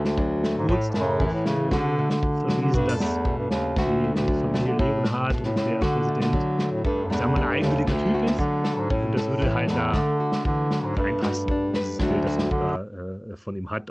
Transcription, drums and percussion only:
0.05 snare medium
0.18 kick medium
0.44 snare medium
0.69 kick medium
0.94 snare medium
1.20 kick medium
1.46 snare medium
1.71 kick medium
1.71 snare medium
2.10 snare medium
2.23 kick medium
2.49 snare medium
2.74 kick medium
3.00 snare medium
3.25 kick medium
3.51 snare medium
3.76 kick medium
3.76 snare medium
4.16 snare medium
4.28 kick medium
4.54 snare medium
4.79 kick medium
5.04 snare medium
5.30 kick medium
5.30 snare soft
5.43 snare soft
5.56 snare medium
5.82 kick medium
5.82 snare medium
6.20 snare medium
6.33 kick medium
6.59 snare medium
6.85 kick medium
7.11 snare medium
7.36 kick medium
7.62 snare medium
7.87 kick medium
7.87 snare medium
7.87 crash medium
8.26 snare medium
8.39 kick medium
8.64 snare medium
8.90 kick medium
9.17 snare medium
9.42 kick medium
9.67 snare medium
9.93 kick medium
9.93 snare medium
10.32 snare medium
10.45 kick medium
10.71 snare medium
10.97 kick medium
11.22 snare medium
11.48 kick medium
11.74 snare medium
11.99 kick medium
11.99 snare medium
12.26 snare soft
12.39 snare medium
12.51 kick medium

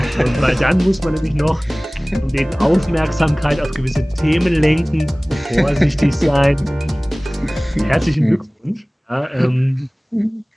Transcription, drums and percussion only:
0.04 snare medium
0.04 closed hi-hat soft
0.04 claves medium
0.04 shaker soft
0.12 closed hi-hat loud
0.12 shaker medium
0.26 snare loud
0.26 closed hi-hat medium
0.26 claves medium
0.26 shaker soft
0.35 kick loud
0.35 crash medium
0.35 shaker soft
0.49 shaker soft
0.57 closed hi-hat loud
0.57 shaker medium
0.71 kick loud
0.71 closed hi-hat medium
0.71 shaker soft
0.80 snare loud
0.80 shaker soft
0.94 closed hi-hat medium
0.94 shaker soft
1.02 closed hi-hat loud
1.02 shaker medium
1.17 closed hi-hat medium
1.17 shaker soft
1.25 shaker soft
1.39 closed hi-hat medium
1.39 shaker soft
1.47 kick loud
1.47 closed hi-hat loud
1.47 shaker medium
1.62 closed hi-hat medium
1.62 shaker soft
1.70 snare loud
1.70 shaker soft
1.84 cross-stick medium
1.84 closed hi-hat soft
1.84 shaker soft
1.93 closed hi-hat loud
1.93 shaker medium
2.07 closed hi-hat medium
2.07 claves medium
2.07 shaker soft
2.15 kick loud
2.15 shaker soft
2.29 closed hi-hat soft
2.29 shaker soft
2.38 closed hi-hat loud
2.38 shaker medium
2.52 kick loud
2.52 closed hi-hat medium
2.52 shaker soft
2.60 snare loud
2.60 shaker soft
2.75 closed hi-hat medium
2.75 shaker soft
2.83 kick medium
2.83 closed hi-hat loud
2.83 shaker medium
2.97 closed hi-hat medium
2.97 shaker soft
3.05 shaker soft
3.20 closed hi-hat medium
3.20 claves medium
3.20 shaker soft
3.28 kick loud
3.28 closed hi-hat loud
3.28 shaker medium
3.42 closed hi-hat medium
3.42 shaker soft
3.50 snare loud
3.50 shaker soft
3.65 cross-stick medium
3.65 closed hi-hat soft
3.65 claves medium
3.65 shaker soft
3.73 closed hi-hat loud
3.73 shaker medium
3.87 closed hi-hat medium
3.87 claves medium
3.87 shaker soft
3.96 kick loud
3.96 shaker soft
4.10 shaker soft
4.18 closed hi-hat loud
4.18 shaker medium
4.32 kick loud
4.32 closed hi-hat medium
4.32 shaker soft
4.41 snare loud
4.41 shaker soft
4.55 closed hi-hat soft
4.55 shaker soft
4.63 closed hi-hat loud
4.63 shaker medium
4.78 closed hi-hat medium
4.78 shaker soft
4.86 shaker soft
5.00 closed hi-hat soft
5.00 shaker soft
5.08 kick loud
5.08 closed hi-hat loud
5.08 shaker medium
5.23 closed hi-hat medium
5.23 shaker soft
5.31 snare loud
5.31 shaker soft
5.45 cross-stick medium
5.45 closed hi-hat soft
5.45 shaker soft
5.54 closed hi-hat loud
5.54 shaker medium
5.68 closed hi-hat medium
5.68 claves medium
5.68 shaker soft
5.76 kick loud
5.76 shaker soft
5.90 closed hi-hat soft
5.90 shaker soft
5.99 closed hi-hat loud
5.99 shaker medium
6.13 kick loud
6.13 closed hi-hat medium
6.13 shaker soft
6.21 snare loud
6.21 shaker soft
6.35 closed hi-hat medium
6.35 shaker soft
6.44 kick medium
6.44 closed hi-hat loud
6.44 shaker medium
6.58 closed hi-hat medium
6.58 shaker soft
6.66 shaker soft
6.81 closed hi-hat soft
6.81 claves medium
6.81 shaker soft
6.89 kick loud
6.89 closed hi-hat loud
6.89 shaker medium
7.03 closed hi-hat medium
7.03 shaker soft
7.11 snare loud
7.11 shaker soft
7.26 cross-stick medium
7.26 closed hi-hat soft
7.26 claves medium
7.26 shaker soft
7.34 closed hi-hat loud
7.34 shaker medium
7.48 closed hi-hat medium
7.48 claves medium
7.48 shaker soft
7.57 kick loud
7.57 shaker soft
7.71 shaker soft
7.79 closed hi-hat loud
7.79 shaker medium
7.93 kick loud
7.93 closed hi-hat medium
7.93 shaker soft
8.02 snare loud
8.02 shaker soft

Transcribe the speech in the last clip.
ähm, weil dann muss man nämlich noch und wegen Aufmerksamkeit auf gewisse Themen lenken, vorsichtig sein. Herzlichen Glückwunsch ja, ähm,